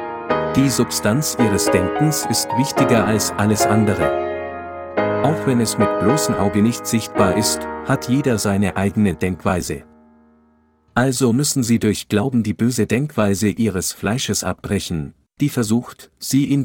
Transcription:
0.00 0.26 D#2 medium
0.00 0.26 D#3 medium
0.00 0.31 F4 medium
0.00 0.32 A#4 medium
0.00 0.30 D#5 medium
0.00 0.32 F5 medium
0.00 0.30 G#5 medium
0.29 2.46 D#2 medium
0.29 2.46 D#3 medium
0.29 1.27 D#4 medium
0.29 1.28 G#4 medium
0.29 1.28 B4 medium
0.29 1.28 D#5 medium
1.39 1.64 D#4 medium
1.39 1.64 G#4 medium
1.39 1.64 B4 medium
1.39 1.65 D#5 medium
1.66 2.65 D#4 medium
1.66 2.65 G#4 medium
1.66 2.65 B4 medium
1.66 2.65 C#5 medium
1.96 2.21 F#5 medium
2.23 2.48 G#5 medium
2.50 2.75 A#5 medium
2.76 4.93 F1 medium
2.76 4.93 F2 medium
2.76 3.50 F4 medium
2.76 3.51 G#4 medium
2.76 3.51 C#5 medium
2.76 3.51 D#5 medium
3.59 3.96 F4 medium
3.59 3.97 G#4 medium
3.59 3.97 C#5 medium
3.59 3.97 F5 medium
4.00 4.86 F4 medium
4.00 4.87 G#4 medium
4.00 4.87 C#5 medium
4.00 4.87 D#5 medium
4.97 7.14 G#1 medium
4.97 7.14 G#2 medium
4.97 5.71 D#4 medium
4.97 5.71 G#4 medium
4.97 5.71 B4 medium
4.97 5.71 D#5 medium
5.80 6.04 D#4 medium
5.80 6.05 G#4 medium
5.80 6.05 B4 medium
5.80 6.05 D#5 medium
6.08 7.06 D#4 medium
6.08 7.06 G#4 medium
6.08 7.06 B4 medium
6.08 7.06 D#5 medium
7.15 10.84 D#2 medium
7.15 10.83 D#4 medium
7.15 10.84 F#4 medium
7.15 10.84 A#4 medium
7.20 10.85 D#5 medium

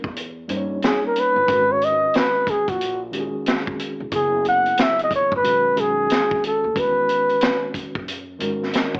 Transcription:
0.04 0.44 E2 medium
0.04 kick loud
0.16 closed hi-hat medium
0.48 0.79 G2 loud
0.48 1.40 G3 medium
0.48 1.40 A#3 medium
0.48 1.40 C#4 medium
0.48 1.40 D#4 medium
0.48 0.58 C5 medium
0.48 closed hi-hat medium
0.57 1.44 C#5 loud
0.82 1.03 G#4 medium
0.82 snare loud
0.82 closed hi-hat medium
1.06 1.21 A#4 medium
1.16 1.73 B4 loud
1.16 closed hi-hat medium
1.36 1.47 G1 medium
1.46 2.07 G#1 loud
1.46 2.68 D#3 medium
1.46 2.69 G#3 medium
1.46 2.69 C#4 medium
1.46 2.70 F#4 medium
1.46 1.57 A#4 medium
1.46 kick loud
1.46 closed hi-hat medium
1.55 2.73 B4 medium
1.72 1.86 C#5 loud
1.81 2.18 D#5 loud
1.81 closed hi-hat medium
2.14 2.51 B4 loud
2.14 snare loud
2.14 closed hi-hat loud
2.47 2.71 G#4 medium
2.47 kick medium
2.47 closed hi-hat medium
2.68 3.27 A#1 medium
2.68 3.02 F#4 medium
2.68 kick loud
2.68 closed hi-hat medium
2.81 closed hi-hat medium
3.11 4.03 D#3 medium
3.11 4.04 G#3 medium
3.11 4.04 C#4 medium
3.11 4.04 F#4 medium
3.11 3.22 G4 medium
3.11 closed hi-hat medium
3.20 4.08 G#4 loud
3.46 snare loud
3.46 closed hi-hat medium
3.67 kick medium
3.79 closed hi-hat medium
4.00 4.11 E1 medium
4.10 4.70 F#1 loud
4.10 5.32 C#3 medium
4.10 5.33 F#3 medium
4.10 5.33 B3 medium
4.10 5.33 E4 medium
4.10 5.34 G#4 medium
4.10 kick loud
4.10 closed hi-hat loud
4.15 4.44 G#4 medium
4.45 4.83 F#5 loud
4.45 closed hi-hat medium
4.65 closed hi-hat soft
4.77 snare loud
4.77 closed hi-hat medium
4.82 5.01 E5 loud
4.99 closed hi-hat medium
5.03 5.12 D#5 loud
5.11 kick medium
5.11 closed hi-hat medium
5.15 5.33 C#5 loud
5.32 5.42 G#1 medium
5.32 kick loud
5.36 5.81 B4 loud
5.42 5.73 B1 loud
5.42 5.73 D#3 medium
5.42 5.74 G#3 medium
5.42 5.74 C#4 medium
5.42 5.74 F#4 medium
5.42 5.75 B4 medium
5.42 closed hi-hat medium
5.74 6.06 B1 loud
5.74 6.67 D#3 medium
5.74 6.67 G#3 medium
5.74 6.67 C#4 medium
5.74 6.67 F#4 medium
5.74 6.68 G#4 medium
5.74 closed hi-hat medium
5.80 6.44 G#4 loud
6.10 snare medium
6.10 closed hi-hat medium
6.31 kick loud
6.44 6.81 A4 medium
6.44 closed hi-hat medium
6.64 6.75 D#2 medium
6.74 7.34 E2 medium
6.74 7.96 D#3 medium
6.74 6.83 G3 medium
6.74 7.97 C#4 medium
6.74 7.97 F#4 medium
6.74 7.97 B4 medium
6.74 kick loud
6.74 closed hi-hat loud
6.79 8.00 G#3 medium
6.79 7.76 B4 medium
7.09 closed hi-hat medium
7.29 closed hi-hat soft
7.41 snare loud
7.41 closed hi-hat loud
7.74 kick medium
7.74 closed hi-hat medium
7.95 8.35 F#2 medium
7.95 kick loud
8.08 closed hi-hat medium
8.39 8.70 G#2 loud
8.39 8.99 D#3 loud
8.39 8.99 G#3 medium
8.39 8.99 C#4 medium
8.39 8.99 F#4 medium
8.39 8.73 A#4 loud
8.39 closed hi-hat medium
8.63 snare soft
8.73 8.94 A#4 medium
8.73 8.93 D#5 medium
8.73 snare medium
8.73 closed hi-hat medium
8.94 8.99 C#5 medium
8.94 8.99 F#5 medium
8.94 kick loud

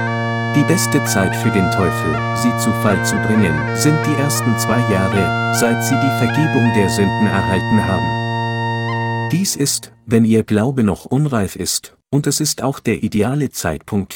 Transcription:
0.00 9.28 A#2 medium
0.00 9.28 A#3 medium
0.07 1.07 D5 medium
1.07 1.32 G5 medium
1.32 1.44 G5 medium
1.32 1.36 A#5 medium
1.44 1.81 F5 loud
1.81 2.14 D#5 medium
2.14 2.18 F5 loud
2.18 2.89 D5 loud
2.89 3.13 C5 medium
2.89 2.93 F5 medium
3.13 3.17 D5 medium
3.17 3.35 C5 medium
3.35 3.44 A#4 medium
3.35 3.38 D5 medium
3.44 3.58 C5 medium
3.58 3.68 C5 medium
3.58 3.61 D5 medium
3.68 4.03 A#4 medium
4.03 4.35 D5 medium
4.35 4.43 D#5 medium
4.43 5.12 D5 loud
5.12 5.17 G5 loud
5.17 5.55 F5 loud
5.55 5.93 G5 medium
5.93 6.30 F5 loud
6.30 6.36 G#5 loud
6.36 6.43 A#5 medium
6.43 6.66 G#5 loud
6.66 8.89 A#5 loud
8.89 9.28 A#5 medium
8.89 8.92 C6 medium

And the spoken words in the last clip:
Die beste Zeit für den Teufel, sie zu Fall zu bringen, sind die ersten zwei Jahre, seit sie die Vergebung der Sünden erhalten haben. Dies ist, wenn ihr Glaube noch unreif ist, und es ist auch der ideale Zeitpunkt